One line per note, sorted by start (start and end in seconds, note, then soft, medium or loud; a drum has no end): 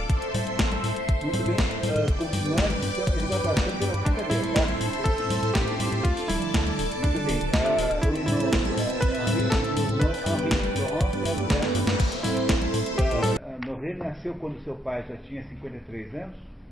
0.00 2.04 A4 medium
0.09 0.18 A1 loud
0.09 2.06 C5 medium
0.09 2.06 E5 medium
0.09 2.06 C6 medium
0.09 kick loud
0.09 closed hi-hat medium
0.22 closed hi-hat soft
0.34 0.43 A2 medium
0.34 0.69 A2 medium
0.34 0.69 C4 medium
0.34 0.69 E4 medium
0.34 0.69 A4 medium
0.34 0.69 C5 loud
0.34 open hi-hat loud
0.34 high conga medium
0.47 closed hi-hat soft
0.59 0.77 A1 loud
0.59 kick loud
0.59 snare loud
0.59 closed hi-hat medium
0.71 0.88 A2 medium
0.71 0.88 C4 medium
0.71 0.88 E4 medium
0.71 0.88 A4 medium
0.71 0.88 C5 medium
0.71 closed hi-hat soft
0.71 high conga medium
0.84 0.92 A2 medium
0.84 open hi-hat medium
0.96 closed hi-hat soft
1.09 1.17 A1 loud
1.09 kick loud
1.09 closed hi-hat medium
1.21 1.55 A2 loud
1.21 1.55 C4 medium
1.21 1.55 E4 medium
1.21 1.55 A4 medium
1.21 1.55 C5 loud
1.21 closed hi-hat soft
1.33 1.42 A2 medium
1.33 open hi-hat loud
1.33 high conga medium
1.46 1.55 A2 medium
1.46 closed hi-hat soft
1.58 1.67 A1 medium
1.58 1.93 A2 medium
1.58 1.93 C4 medium
1.58 1.93 E4 medium
1.58 1.93 A4 medium
1.58 1.93 C5 loud
1.58 kick loud
1.58 snare loud
1.58 closed hi-hat medium
1.71 closed hi-hat soft
1.83 1.92 A2 medium
1.83 open hi-hat loud
1.83 high conga medium
1.95 2.04 A2 medium
1.95 2.07 C4 medium
1.95 2.06 E4 medium
1.95 2.06 A4 medium
1.95 2.06 C5 loud
1.95 closed hi-hat soft
2.07 2.17 G1 loud
2.07 4.04 B4 medium
2.07 4.04 D5 medium
2.07 4.04 G5 medium
2.07 4.04 D6 medium
2.07 kick loud
2.07 closed hi-hat medium
2.21 open hi-hat medium
2.33 2.41 G2 medium
2.33 2.67 G2 medium
2.33 2.67 B3 medium
2.33 2.67 D4 medium
2.33 2.67 G4 medium
2.33 2.67 B4 medium
2.33 open hi-hat loud
2.33 high conga medium
2.46 closed hi-hat soft
2.58 2.75 G1 loud
2.58 kick loud
2.58 snare loud
2.58 closed hi-hat medium
2.70 2.87 G2 medium
2.70 2.87 B3 medium
2.70 2.87 D4 medium
2.70 2.87 G4 medium
2.70 2.87 B4 medium
2.70 closed hi-hat soft
2.70 high conga medium
2.82 2.91 G2 medium
2.82 open hi-hat medium
2.95 closed hi-hat soft
3.07 3.25 G1 medium
3.07 kick loud
3.07 closed hi-hat medium
3.19 3.29 G2 medium
3.19 3.29 B3 medium
3.19 3.29 D4 medium
3.19 3.29 G4 medium
3.19 3.29 B4 loud
3.19 closed hi-hat soft
3.19 high conga medium
3.32 3.41 G2 loud
3.32 3.49 G2 medium
3.32 3.49 B3 medium
3.32 3.49 D4 medium
3.32 3.49 G4 medium
3.32 3.49 B4 medium
3.32 open hi-hat loud
3.44 3.53 G2 medium
3.44 closed hi-hat soft
3.57 3.65 G1 loud
3.57 kick loud
3.57 snare loud
3.57 closed hi-hat medium
3.69 3.96 G2 medium
3.69 3.96 B3 medium
3.69 3.96 D4 medium
3.69 3.96 G4 medium
3.69 3.96 B4 loud
3.69 closed hi-hat soft
3.81 3.90 G2 medium
3.81 open hi-hat loud
3.94 4.03 G2 loud
3.94 closed hi-hat soft
4.05 4.15 A1 loud
4.05 4.11 D4 medium
4.05 7.99 A4 medium
4.05 6.03 C5 medium
4.05 6.03 E5 medium
4.05 6.03 C6 medium
4.05 kick loud
4.05 closed hi-hat medium
4.19 closed hi-hat soft
4.30 4.40 A2 medium
4.30 4.65 A2 medium
4.30 4.65 C4 medium
4.30 5.07 E4 loud
4.30 4.65 E4 medium
4.30 4.65 A4 medium
4.30 4.65 C5 loud
4.30 open hi-hat loud
4.30 high conga medium
4.44 closed hi-hat soft
4.56 4.73 A1 loud
4.56 kick loud
4.56 snare loud
4.56 closed hi-hat medium
4.68 4.85 A2 medium
4.68 4.85 C4 medium
4.68 4.85 E4 medium
4.68 4.85 A4 medium
4.68 4.85 C5 medium
4.68 closed hi-hat soft
4.68 high conga medium
4.81 4.89 A2 medium
4.81 open hi-hat loud
4.93 closed hi-hat soft
5.04 5.14 A1 medium
5.04 5.51 A4 loud
5.04 kick loud
5.04 closed hi-hat medium
5.18 5.52 A2 medium
5.18 5.52 C4 medium
5.18 5.52 E4 medium
5.18 5.52 A4 medium
5.18 5.52 C5 loud
5.18 closed hi-hat soft
5.30 5.39 A2 medium
5.30 open hi-hat loud
5.30 high conga medium
5.43 5.51 A2 medium
5.43 closed hi-hat soft
5.54 5.64 A1 medium
5.54 5.89 A2 medium
5.54 5.89 C4 medium
5.54 5.89 E4 medium
5.54 6.05 G4 loud
5.54 5.89 A4 medium
5.54 5.89 C5 loud
5.54 kick loud
5.54 snare loud
5.54 closed hi-hat medium
5.68 closed hi-hat soft
5.80 5.89 A2 medium
5.80 open hi-hat loud
5.80 high conga medium
5.92 6.01 A2 loud
5.92 6.03 C4 medium
5.92 6.03 E4 medium
5.92 6.03 A4 medium
5.92 6.03 C5 loud
5.92 closed hi-hat soft
6.03 6.13 D2 loud
6.03 6.30 F4 loud
6.03 8.01 D5 medium
6.03 8.01 A5 medium
6.03 8.01 D6 medium
6.03 kick loud
6.03 closed hi-hat medium
6.17 open hi-hat medium
6.28 6.38 D1 medium
6.28 6.64 D3 medium
6.28 6.64 F3 medium
6.28 6.64 D4 medium
6.28 7.05 E4 loud
6.28 6.64 A4 medium
6.28 6.64 D5 loud
6.28 open hi-hat loud
6.28 high conga medium
6.42 closed hi-hat soft
6.54 6.72 D2 loud
6.54 kick loud
6.54 snare loud
6.54 closed hi-hat medium
6.67 6.83 D3 medium
6.67 6.83 D4 medium
6.67 6.83 F4 medium
6.67 6.83 A4 medium
6.67 6.83 D5 medium
6.67 closed hi-hat soft
6.67 high conga medium
6.79 6.88 D1 medium
6.79 open hi-hat loud
6.92 closed hi-hat soft
7.03 7.13 D2 medium
7.03 7.74 D4 medium
7.03 kick loud
7.03 closed hi-hat medium
7.16 7.50 D3 medium
7.16 7.50 D4 medium
7.16 7.50 F4 medium
7.16 7.50 A4 medium
7.16 7.50 D5 loud
7.16 closed hi-hat soft
7.16 high conga medium
7.29 7.37 D1 medium
7.29 open hi-hat loud
7.41 7.50 D1 medium
7.41 closed hi-hat soft
7.53 7.62 D2 loud
7.53 7.88 D3 medium
7.53 7.88 D4 medium
7.53 7.88 F4 medium
7.53 7.88 A4 medium
7.53 7.88 D5 loud
7.53 kick loud
7.53 snare loud
7.53 closed hi-hat medium
7.66 closed hi-hat soft
7.78 7.87 D1 medium
7.78 open hi-hat loud
7.90 7.99 D1 loud
7.90 8.02 D4 medium
7.90 8.02 F4 medium
7.90 8.02 A4 medium
7.90 8.02 D5 loud
7.90 closed hi-hat soft
8.02 8.12 A1 medium
8.02 9.99 C4 medium
8.02 8.07 E4 loud
8.02 9.99 E5 medium
8.02 9.99 A5 medium
8.02 9.99 E6 medium
8.02 kick loud
8.02 closed hi-hat medium
8.16 closed hi-hat soft
8.26 8.36 A2 medium
8.26 8.62 A2 medium
8.26 8.62 C4 medium
8.26 9.04 E4 medium
8.26 8.62 E4 medium
8.26 8.62 A4 medium
8.26 8.62 C5 medium
8.26 open hi-hat loud
8.26 high conga medium
8.40 closed hi-hat soft
8.53 8.70 A1 loud
8.53 kick loud
8.53 snare loud
8.53 closed hi-hat medium
8.65 8.82 A2 medium
8.65 8.82 C4 medium
8.65 8.82 E4 medium
8.65 8.82 A4 medium
8.65 8.82 C5 medium
8.65 closed hi-hat soft
8.65 high conga medium
8.77 8.86 A2 medium
8.77 open hi-hat loud
8.90 closed hi-hat soft
9.01 9.11 A1 medium
9.01 9.52 B4 loud
9.01 kick loud
9.01 closed hi-hat medium
9.15 9.49 A2 medium
9.15 9.49 C4 medium
9.15 9.49 E4 medium
9.15 9.49 A4 medium
9.15 9.49 E5 loud
9.15 closed hi-hat soft
9.27 9.36 A2 medium
9.27 open hi-hat loud
9.27 high conga medium
9.39 9.48 A2 medium
9.39 closed hi-hat soft
9.50 9.61 A1 medium
9.50 9.86 A2 medium
9.50 9.86 C4 medium
9.50 9.86 E4 medium
9.50 10.02 A4 loud
9.50 9.86 A4 medium
9.50 9.86 C5 loud
9.50 kick loud
9.50 snare loud
9.50 closed hi-hat medium
9.64 closed hi-hat soft
9.77 9.85 A2 medium
9.77 open hi-hat loud
9.77 high conga medium
9.89 9.98 A2 loud
9.89 10.00 C4 medium
9.89 10.00 E4 medium
9.89 10.00 A4 medium
9.89 10.00 C5 loud
9.89 closed hi-hat soft
10.00 10.10 G1 medium
10.00 11.70 B4 loud
10.00 11.98 B4 medium
10.00 11.98 D5 medium
10.00 11.98 G5 medium
10.00 11.98 D6 medium
10.00 kick loud
10.00 closed hi-hat medium
10.14 open hi-hat medium
10.26 10.35 G2 medium
10.26 10.60 G2 medium
10.26 10.60 B3 medium
10.26 10.60 D4 medium
10.26 10.60 G4 medium
10.26 10.60 B4 loud
10.26 open hi-hat loud
10.26 high conga medium
10.39 closed hi-hat soft
10.51 10.68 G1 loud
10.51 kick loud
10.51 snare loud
10.51 closed hi-hat medium
10.63 10.80 G2 medium
10.63 10.80 B3 medium
10.63 10.80 D4 medium
10.63 10.80 G4 medium
10.63 10.80 B4 medium
10.63 closed hi-hat soft
10.63 high conga medium
10.76 10.84 G2 medium
10.76 open hi-hat loud
10.88 closed hi-hat soft
11.01 11.09 G1 loud
11.01 kick loud
11.01 closed hi-hat medium
11.01 swell medium
11.13 11.23 G2 medium
11.13 11.23 B3 medium
11.13 11.23 D4 medium
11.13 11.23 G4 medium
11.13 11.23 B4 loud
11.13 closed hi-hat soft
11.13 high conga medium
11.25 11.34 G2 medium
11.25 11.42 G2 medium
11.25 11.42 B3 medium
11.25 11.42 D4 medium
11.25 11.42 G4 medium
11.25 11.42 B4 medium
11.25 open hi-hat loud
11.37 11.46 G2 medium
11.37 closed hi-hat soft
11.50 11.59 G1 loud
11.50 kick loud
11.50 snare loud
11.50 closed hi-hat medium
11.63 11.89 G2 medium
11.63 11.89 B3 medium
11.63 11.89 D4 medium
11.63 11.89 G4 medium
11.63 11.89 B4 medium
11.63 snare medium
11.63 closed hi-hat soft
11.75 11.84 G2 medium
11.75 open hi-hat loud
11.87 11.96 G2 medium
11.87 snare loud
11.87 closed hi-hat soft
11.99 12.08 A1 loud
11.99 13.37 A4 medium
11.99 13.37 C5 medium
11.99 13.37 E5 medium
11.99 13.37 C6 medium
11.99 kick loud
11.99 closed hi-hat medium
11.99 crash loud
12.12 closed hi-hat soft
12.23 12.59 A2 medium
12.23 12.33 A2 medium
12.23 12.59 C4 medium
12.23 12.94 E4 medium
12.23 12.59 E4 medium
12.23 12.59 A4 medium
12.23 12.59 C5 loud
12.23 open hi-hat loud
12.23 high conga medium
12.37 closed hi-hat soft
12.49 12.67 A1 loud
12.49 kick loud
12.49 snare loud
12.49 closed hi-hat medium
12.62 12.78 A2 medium
12.62 12.78 C4 medium
12.62 12.79 E4 medium
12.62 12.78 A4 medium
12.62 12.78 C5 medium
12.62 closed hi-hat soft
12.62 high conga medium
12.74 12.83 A2 medium
12.74 open hi-hat loud
12.86 closed hi-hat soft
12.98 13.16 A1 loud
12.98 13.24 G4 loud
12.98 kick loud
12.98 closed hi-hat medium
13.11 13.21 A2 loud
13.11 13.21 C4 medium
13.11 13.21 E4 medium
13.11 13.21 A4 medium
13.11 13.21 C5 loud
13.11 closed hi-hat soft
13.23 13.32 A2 loud
13.23 13.37 A2 medium
13.23 13.37 C4 medium
13.23 13.37 E4 medium
13.23 13.37 A4 loud
13.23 13.37 A4 medium
13.23 13.37 C5 loud
13.23 open hi-hat loud
13.23 high conga medium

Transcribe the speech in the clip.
Muito bem, uh, continuando, então, esse guarda-santos era brincadeira, tá? Muito bem, uh, o irmão uh, Henri e o irmão Henri Laurence é mulher também, tá? uh, Noré nasceu quando seu pai já tinha 53 anos,